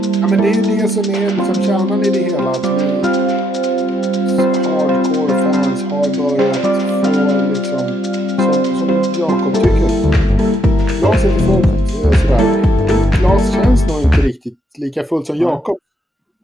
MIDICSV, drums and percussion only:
0, 0, Header, 1, 2, 480
1, 0, Start_track
1, 0, Tempo, 500000
1, 1572, Time_signature, 4, 2, 24, 8
1, 13716, End_track
2, 0, Start_track
2, 0, Title_t, "Drums"
2, 29, Note_on_c, 9, 70, 85
2, 125, Note_off_c, 9, 70, 0
2, 127, Note_on_c, 9, 51, 86
2, 127, Note_on_c, 9, 70, 59
2, 223, Note_off_c, 9, 51, 0
2, 223, Note_off_c, 9, 70, 0
2, 269, Note_on_c, 9, 70, 38
2, 274, Note_on_c, 9, 51, 46
2, 365, Note_off_c, 9, 70, 0
2, 367, Note_off_c, 9, 51, 0
2, 367, Note_on_c, 9, 51, 68
2, 463, Note_off_c, 9, 51, 0
2, 511, Note_on_c, 9, 70, 72
2, 607, Note_off_c, 9, 70, 0
2, 609, Note_on_c, 9, 51, 81
2, 610, Note_on_c, 9, 70, 64
2, 705, Note_off_c, 9, 51, 0
2, 706, Note_off_c, 9, 70, 0
2, 756, Note_on_c, 9, 70, 37
2, 852, Note_off_c, 9, 70, 0
2, 853, Note_on_c, 9, 51, 58
2, 949, Note_off_c, 9, 51, 0
2, 996, Note_on_c, 9, 70, 77
2, 1088, Note_on_c, 9, 51, 76
2, 1092, Note_off_c, 9, 70, 0
2, 1092, Note_on_c, 9, 38, 102
2, 1097, Note_on_c, 9, 70, 59
2, 1184, Note_off_c, 9, 51, 0
2, 1188, Note_off_c, 9, 38, 0
2, 1193, Note_off_c, 9, 70, 0
2, 1230, Note_on_c, 9, 38, 111
2, 1234, Note_on_c, 9, 51, 78
2, 1236, Note_on_c, 9, 70, 39
2, 1326, Note_off_c, 9, 38, 0
2, 1328, Note_off_c, 9, 51, 0
2, 1328, Note_on_c, 9, 51, 69
2, 1332, Note_off_c, 9, 70, 0
2, 1424, Note_off_c, 9, 51, 0
2, 1479, Note_on_c, 9, 51, 41
2, 1480, Note_on_c, 9, 70, 82
2, 1574, Note_off_c, 9, 51, 0
2, 1574, Note_on_c, 9, 51, 81
2, 1576, Note_off_c, 9, 70, 0
2, 1580, Note_on_c, 9, 70, 62
2, 1670, Note_off_c, 9, 51, 0
2, 1676, Note_off_c, 9, 70, 0
2, 1717, Note_on_c, 9, 70, 41
2, 1809, Note_on_c, 9, 51, 59
2, 1813, Note_off_c, 9, 70, 0
2, 1905, Note_off_c, 9, 51, 0
2, 1959, Note_on_c, 9, 70, 78
2, 2048, Note_on_c, 9, 51, 83
2, 2055, Note_off_c, 9, 70, 0
2, 2056, Note_on_c, 9, 70, 59
2, 2144, Note_off_c, 9, 51, 0
2, 2152, Note_off_c, 9, 70, 0
2, 2198, Note_on_c, 9, 70, 35
2, 2292, Note_on_c, 9, 51, 66
2, 2294, Note_off_c, 9, 70, 0
2, 2388, Note_off_c, 9, 51, 0
2, 2437, Note_on_c, 9, 70, 69
2, 2528, Note_off_c, 9, 70, 0
2, 2528, Note_on_c, 9, 70, 71
2, 2530, Note_on_c, 9, 51, 88
2, 2624, Note_off_c, 9, 70, 0
2, 2626, Note_off_c, 9, 51, 0
2, 2675, Note_on_c, 9, 38, 57
2, 2676, Note_on_c, 9, 70, 39
2, 2771, Note_off_c, 9, 38, 0
2, 2771, Note_on_c, 9, 51, 66
2, 2772, Note_off_c, 9, 70, 0
2, 2867, Note_off_c, 9, 51, 0
2, 2906, Note_on_c, 9, 38, 49
2, 2916, Note_on_c, 9, 70, 77
2, 3002, Note_off_c, 9, 38, 0
2, 3010, Note_off_c, 9, 70, 0
2, 3010, Note_on_c, 9, 70, 69
2, 3012, Note_on_c, 9, 51, 84
2, 3106, Note_off_c, 9, 70, 0
2, 3108, Note_off_c, 9, 51, 0
2, 3154, Note_on_c, 9, 38, 56
2, 3155, Note_on_c, 9, 70, 40
2, 3248, Note_on_c, 9, 51, 61
2, 3250, Note_off_c, 9, 38, 0
2, 3251, Note_off_c, 9, 70, 0
2, 3344, Note_off_c, 9, 51, 0
2, 3402, Note_on_c, 9, 70, 81
2, 3491, Note_off_c, 9, 70, 0
2, 3491, Note_on_c, 9, 51, 79
2, 3491, Note_on_c, 9, 70, 66
2, 3587, Note_off_c, 9, 51, 0
2, 3587, Note_off_c, 9, 70, 0
2, 3631, Note_on_c, 9, 70, 37
2, 3727, Note_off_c, 9, 70, 0
2, 3730, Note_on_c, 9, 51, 64
2, 3826, Note_off_c, 9, 51, 0
2, 3870, Note_on_c, 9, 70, 69
2, 3966, Note_off_c, 9, 70, 0
2, 3969, Note_on_c, 9, 51, 78
2, 3972, Note_on_c, 9, 70, 58
2, 4065, Note_off_c, 9, 51, 0
2, 4068, Note_off_c, 9, 70, 0
2, 4112, Note_on_c, 9, 51, 39
2, 4115, Note_on_c, 9, 70, 38
2, 4208, Note_off_c, 9, 51, 0
2, 4211, Note_off_c, 9, 70, 0
2, 4219, Note_on_c, 9, 51, 68
2, 4315, Note_off_c, 9, 51, 0
2, 4358, Note_on_c, 9, 70, 66
2, 4448, Note_off_c, 9, 70, 0
2, 4448, Note_on_c, 9, 70, 61
2, 4454, Note_on_c, 9, 51, 93
2, 4544, Note_off_c, 9, 70, 0
2, 4550, Note_off_c, 9, 51, 0
2, 4600, Note_on_c, 9, 70, 36
2, 4694, Note_on_c, 9, 51, 63
2, 4696, Note_off_c, 9, 70, 0
2, 4790, Note_off_c, 9, 51, 0
2, 4840, Note_on_c, 9, 70, 77
2, 4930, Note_on_c, 9, 51, 89
2, 4933, Note_off_c, 9, 70, 0
2, 4933, Note_on_c, 9, 70, 59
2, 5026, Note_off_c, 9, 51, 0
2, 5029, Note_off_c, 9, 70, 0
2, 5072, Note_on_c, 9, 51, 45
2, 5078, Note_on_c, 9, 70, 37
2, 5167, Note_off_c, 9, 51, 0
2, 5167, Note_on_c, 9, 51, 63
2, 5174, Note_off_c, 9, 70, 0
2, 5263, Note_off_c, 9, 51, 0
2, 5309, Note_on_c, 9, 70, 69
2, 5313, Note_on_c, 9, 51, 41
2, 5405, Note_off_c, 9, 70, 0
2, 5405, Note_on_c, 9, 70, 59
2, 5409, Note_off_c, 9, 51, 0
2, 5415, Note_on_c, 9, 51, 89
2, 5501, Note_off_c, 9, 70, 0
2, 5511, Note_off_c, 9, 51, 0
2, 5557, Note_on_c, 9, 70, 37
2, 5653, Note_off_c, 9, 70, 0
2, 5657, Note_on_c, 9, 51, 68
2, 5753, Note_off_c, 9, 51, 0
2, 5790, Note_on_c, 9, 70, 74
2, 5886, Note_off_c, 9, 70, 0
2, 5886, Note_on_c, 9, 51, 85
2, 5890, Note_on_c, 9, 70, 56
2, 5982, Note_off_c, 9, 51, 0
2, 5986, Note_off_c, 9, 70, 0
2, 6034, Note_on_c, 9, 70, 35
2, 6130, Note_off_c, 9, 70, 0
2, 6132, Note_on_c, 9, 38, 105
2, 6133, Note_on_c, 9, 51, 74
2, 6228, Note_off_c, 9, 38, 0
2, 6229, Note_off_c, 9, 51, 0
2, 6273, Note_on_c, 9, 51, 83
2, 6273, Note_on_c, 9, 70, 76
2, 6276, Note_on_c, 9, 38, 110
2, 6360, Note_off_c, 9, 51, 0
2, 6360, Note_on_c, 9, 51, 77
2, 6369, Note_off_c, 9, 70, 0
2, 6372, Note_off_c, 9, 38, 0
2, 6373, Note_on_c, 9, 70, 65
2, 6456, Note_off_c, 9, 51, 0
2, 6469, Note_off_c, 9, 70, 0
2, 6510, Note_on_c, 9, 38, 53
2, 6521, Note_on_c, 9, 70, 34
2, 6606, Note_off_c, 9, 38, 0
2, 6611, Note_on_c, 9, 51, 67
2, 6617, Note_off_c, 9, 70, 0
2, 6707, Note_off_c, 9, 51, 0
2, 6751, Note_on_c, 9, 38, 39
2, 6759, Note_on_c, 9, 70, 79
2, 6847, Note_off_c, 9, 38, 0
2, 6848, Note_off_c, 9, 70, 0
2, 6848, Note_on_c, 9, 70, 63
2, 6849, Note_on_c, 9, 51, 96
2, 6944, Note_off_c, 9, 70, 0
2, 6945, Note_off_c, 9, 51, 0
2, 6993, Note_on_c, 9, 38, 48
2, 6994, Note_on_c, 9, 70, 38
2, 7089, Note_off_c, 9, 38, 0
2, 7090, Note_off_c, 9, 70, 0
2, 7093, Note_on_c, 9, 51, 62
2, 7189, Note_off_c, 9, 51, 0
2, 7245, Note_on_c, 9, 70, 73
2, 7328, Note_on_c, 9, 51, 83
2, 7340, Note_off_c, 9, 70, 0
2, 7340, Note_on_c, 9, 70, 59
2, 7424, Note_off_c, 9, 51, 0
2, 7436, Note_off_c, 9, 70, 0
2, 7472, Note_on_c, 9, 70, 38
2, 7564, Note_on_c, 9, 51, 65
2, 7568, Note_off_c, 9, 70, 0
2, 7660, Note_off_c, 9, 51, 0
2, 7717, Note_on_c, 9, 70, 75
2, 7809, Note_off_c, 9, 70, 0
2, 7809, Note_on_c, 9, 70, 57
2, 7813, Note_on_c, 9, 51, 81
2, 7905, Note_off_c, 9, 70, 0
2, 7909, Note_off_c, 9, 51, 0
2, 7955, Note_on_c, 9, 70, 37
2, 7958, Note_on_c, 9, 51, 43
2, 8051, Note_off_c, 9, 51, 0
2, 8051, Note_off_c, 9, 70, 0
2, 8051, Note_on_c, 9, 51, 74
2, 8147, Note_off_c, 9, 51, 0
2, 8187, Note_on_c, 9, 70, 77
2, 8283, Note_off_c, 9, 70, 0
2, 8296, Note_on_c, 9, 51, 91
2, 8299, Note_on_c, 9, 70, 61
2, 8392, Note_off_c, 9, 51, 0
2, 8395, Note_off_c, 9, 70, 0
2, 8431, Note_on_c, 9, 70, 35
2, 8527, Note_off_c, 9, 70, 0
2, 8529, Note_on_c, 9, 51, 58
2, 8625, Note_off_c, 9, 51, 0
2, 8672, Note_on_c, 9, 70, 74
2, 8768, Note_off_c, 9, 70, 0
2, 8770, Note_on_c, 9, 51, 90
2, 8772, Note_on_c, 9, 70, 63
2, 8866, Note_off_c, 9, 51, 0
2, 8868, Note_off_c, 9, 70, 0
2, 8911, Note_on_c, 9, 51, 45
2, 8917, Note_on_c, 9, 70, 36
2, 9007, Note_off_c, 9, 51, 0
2, 9012, Note_on_c, 9, 51, 66
2, 9013, Note_off_c, 9, 70, 0
2, 9108, Note_off_c, 9, 51, 0
2, 9155, Note_on_c, 9, 51, 44
2, 9162, Note_on_c, 9, 70, 79
2, 9246, Note_off_c, 9, 51, 0
2, 9246, Note_on_c, 9, 51, 86
2, 9251, Note_on_c, 9, 36, 115
2, 9252, Note_on_c, 9, 42, 70
2, 9252, Note_on_c, 9, 49, 104
2, 9258, Note_off_c, 9, 70, 0
2, 9342, Note_off_c, 9, 51, 0
2, 9347, Note_off_c, 9, 36, 0
2, 9348, Note_off_c, 9, 42, 0
2, 9348, Note_off_c, 9, 49, 0
2, 9395, Note_on_c, 9, 42, 38
2, 9489, Note_on_c, 9, 51, 72
2, 9491, Note_off_c, 9, 42, 0
2, 9491, Note_on_c, 9, 46, 106
2, 9585, Note_off_c, 9, 51, 0
2, 9587, Note_off_c, 9, 46, 0
2, 9634, Note_on_c, 9, 42, 57
2, 9729, Note_on_c, 9, 39, 127
2, 9730, Note_off_c, 9, 42, 0
2, 9731, Note_on_c, 9, 36, 118
2, 9731, Note_on_c, 9, 42, 72
2, 9732, Note_on_c, 9, 51, 97
2, 9735, Note_on_c, 9, 38, 116
2, 9825, Note_off_c, 9, 39, 0
2, 9827, Note_off_c, 9, 36, 0
2, 9827, Note_off_c, 9, 42, 0
2, 9828, Note_off_c, 9, 51, 0
2, 9831, Note_off_c, 9, 38, 0
2, 9875, Note_on_c, 9, 42, 39
2, 9971, Note_off_c, 9, 42, 0
2, 9972, Note_on_c, 9, 46, 93
2, 9972, Note_on_c, 9, 51, 67
2, 10068, Note_off_c, 9, 46, 0
2, 10068, Note_off_c, 9, 51, 0
2, 10114, Note_on_c, 9, 42, 56
2, 10210, Note_off_c, 9, 42, 0
2, 10211, Note_on_c, 9, 36, 120
2, 10212, Note_on_c, 9, 42, 68
2, 10214, Note_on_c, 9, 51, 85
2, 10307, Note_off_c, 9, 36, 0
2, 10308, Note_off_c, 9, 42, 0
2, 10310, Note_off_c, 9, 51, 0
2, 10349, Note_on_c, 9, 38, 48
2, 10355, Note_on_c, 9, 42, 40
2, 10445, Note_off_c, 9, 38, 0
2, 10449, Note_on_c, 9, 39, 67
2, 10451, Note_off_c, 9, 42, 0
2, 10451, Note_on_c, 9, 46, 105
2, 10455, Note_on_c, 9, 51, 69
2, 10545, Note_off_c, 9, 39, 0
2, 10547, Note_off_c, 9, 46, 0
2, 10551, Note_off_c, 9, 51, 0
2, 10594, Note_on_c, 9, 42, 54
2, 10595, Note_on_c, 9, 38, 46
2, 10686, Note_off_c, 9, 38, 0
2, 10686, Note_on_c, 9, 38, 107
2, 10689, Note_on_c, 9, 39, 122
2, 10690, Note_off_c, 9, 42, 0
2, 10691, Note_on_c, 9, 36, 123
2, 10692, Note_on_c, 9, 42, 69
2, 10694, Note_on_c, 9, 51, 94
2, 10782, Note_off_c, 9, 38, 0
2, 10785, Note_off_c, 9, 39, 0
2, 10787, Note_off_c, 9, 36, 0
2, 10788, Note_off_c, 9, 42, 0
2, 10790, Note_off_c, 9, 51, 0
2, 10829, Note_on_c, 9, 38, 52
2, 10834, Note_on_c, 9, 42, 41
2, 10925, Note_off_c, 9, 38, 0
2, 10930, Note_off_c, 9, 42, 0
2, 10931, Note_on_c, 9, 46, 94
2, 10934, Note_on_c, 9, 51, 71
2, 11027, Note_off_c, 9, 46, 0
2, 11030, Note_off_c, 9, 51, 0
2, 11074, Note_on_c, 9, 42, 56
2, 11169, Note_on_c, 9, 51, 86
2, 11170, Note_off_c, 9, 42, 0
2, 11171, Note_on_c, 9, 36, 124
2, 11172, Note_on_c, 9, 42, 68
2, 11265, Note_off_c, 9, 51, 0
2, 11267, Note_off_c, 9, 36, 0
2, 11268, Note_off_c, 9, 42, 0
2, 11314, Note_on_c, 9, 42, 37
2, 11409, Note_on_c, 9, 51, 68
2, 11410, Note_off_c, 9, 42, 0
2, 11412, Note_on_c, 9, 46, 113
2, 11505, Note_off_c, 9, 51, 0
2, 11508, Note_off_c, 9, 46, 0
2, 11555, Note_on_c, 9, 42, 56
2, 11646, Note_on_c, 9, 51, 91
2, 11649, Note_on_c, 9, 39, 127
2, 11651, Note_off_c, 9, 42, 0
2, 11651, Note_on_c, 9, 36, 127
2, 11652, Note_on_c, 9, 42, 69
2, 11659, Note_on_c, 9, 38, 113
2, 11742, Note_off_c, 9, 51, 0
2, 11745, Note_off_c, 9, 39, 0
2, 11747, Note_off_c, 9, 36, 0
2, 11748, Note_off_c, 9, 42, 0
2, 11755, Note_off_c, 9, 38, 0
2, 11789, Note_on_c, 9, 51, 46
2, 11795, Note_on_c, 9, 42, 36
2, 11885, Note_off_c, 9, 51, 0
2, 11891, Note_off_c, 9, 42, 0
2, 11891, Note_on_c, 9, 51, 67
2, 11892, Note_on_c, 9, 46, 94
2, 11987, Note_off_c, 9, 51, 0
2, 11988, Note_off_c, 9, 46, 0
2, 12035, Note_on_c, 9, 42, 56
2, 12131, Note_off_c, 9, 42, 0
2, 12131, Note_on_c, 9, 36, 122
2, 12132, Note_on_c, 9, 42, 67
2, 12132, Note_on_c, 9, 51, 92
2, 12227, Note_off_c, 9, 36, 0
2, 12228, Note_off_c, 9, 42, 0
2, 12228, Note_off_c, 9, 51, 0
2, 12275, Note_on_c, 9, 42, 37
2, 12370, Note_on_c, 9, 39, 66
2, 12371, Note_off_c, 9, 42, 0
2, 12373, Note_on_c, 9, 46, 110
2, 12376, Note_on_c, 9, 51, 69
2, 12466, Note_off_c, 9, 39, 0
2, 12469, Note_off_c, 9, 46, 0
2, 12472, Note_off_c, 9, 51, 0
2, 12515, Note_on_c, 9, 42, 54
2, 12610, Note_on_c, 9, 39, 127
2, 12611, Note_off_c, 9, 42, 0
2, 12612, Note_on_c, 9, 36, 125
2, 12613, Note_on_c, 9, 38, 105
2, 12613, Note_on_c, 9, 42, 67
2, 12615, Note_on_c, 9, 51, 82
2, 12706, Note_off_c, 9, 39, 0
2, 12708, Note_off_c, 9, 36, 0
2, 12709, Note_off_c, 9, 38, 0
2, 12709, Note_off_c, 9, 42, 0
2, 12711, Note_off_c, 9, 51, 0
2, 12754, Note_on_c, 9, 36, 65
2, 12756, Note_on_c, 9, 42, 41
2, 12850, Note_off_c, 9, 36, 0
2, 12852, Note_off_c, 9, 42, 0
2, 12852, Note_on_c, 9, 46, 99
2, 12864, Note_on_c, 9, 51, 69
2, 12948, Note_off_c, 9, 46, 0
2, 12960, Note_off_c, 9, 51, 0
2, 12996, Note_on_c, 9, 42, 53
2, 13092, Note_off_c, 9, 42, 0
2, 13092, Note_on_c, 9, 36, 124
2, 13092, Note_on_c, 9, 51, 87
2, 13093, Note_on_c, 9, 42, 66
2, 13188, Note_off_c, 9, 36, 0
2, 13188, Note_off_c, 9, 51, 0
2, 13189, Note_off_c, 9, 42, 0
2, 13236, Note_on_c, 9, 42, 35
2, 13326, Note_on_c, 9, 51, 68
2, 13332, Note_off_c, 9, 42, 0
2, 13333, Note_on_c, 9, 46, 115
2, 13422, Note_off_c, 9, 51, 0
2, 13429, Note_off_c, 9, 46, 0
2, 13476, Note_on_c, 9, 42, 54
2, 13567, Note_on_c, 9, 38, 127
2, 13570, Note_on_c, 9, 39, 127
2, 13572, Note_off_c, 9, 42, 0
2, 13572, Note_on_c, 9, 36, 124
2, 13573, Note_on_c, 9, 42, 69
2, 13573, Note_on_c, 9, 51, 85
2, 13663, Note_off_c, 9, 38, 0
2, 13666, Note_off_c, 9, 39, 0
2, 13668, Note_off_c, 9, 36, 0
2, 13669, Note_off_c, 9, 42, 0
2, 13669, Note_off_c, 9, 51, 0
2, 13716, End_track
0, 0, End_of_file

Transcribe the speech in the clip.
Ja, men det är ju det som är liksom kärnan i det hela. Att vi hardcore fans har börjat få liksom som, som Jakob tycker. Glaset är fullt eh, sådär. Mitt glas känns nog inte riktigt lika fullt som Jakob.